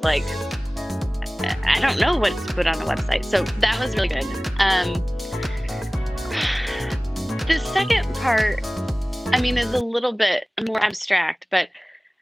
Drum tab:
CC |x---------------|----------------|----------------|----------------|
RD |----------------|----------------|----------------|----------------|
HH |xxoxxxoxxxoxxxo-|xxoxxxoxxxoxxxo-|xxoxxxoxxxoxxxo-|xxoxxxoxxxoxxxo-|
SH |x-xxx-xxx-xxx-xx|x-xxx-xxx-xxx-xx|x-xxx-xxx-xxx-xx|x-xxx-xxx-xxx-xx|
CP |----x-------x---|----x---x---x---|----x-------x---|----x---x---x---|
SD |---r-----------r|---r-----------r|---r-----------r|---r-----------r|
BD |o---o---o---o---|o---o---o---o---|o---o---o---o---|o---o---o---o---|

CC |----------------|
RD |x---x---x---x---|
HH |xxoxxxoxxxoxxxo-|
SH |x-xxx-xxx-xxx-xx|
CP |----x-------x---|
SD |---r-----------r|
BD |o---o---o---o---|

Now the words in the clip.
Like, I don't know what to put on a website. So that was really good. Um, the second part, I mean, is a little bit more abstract, but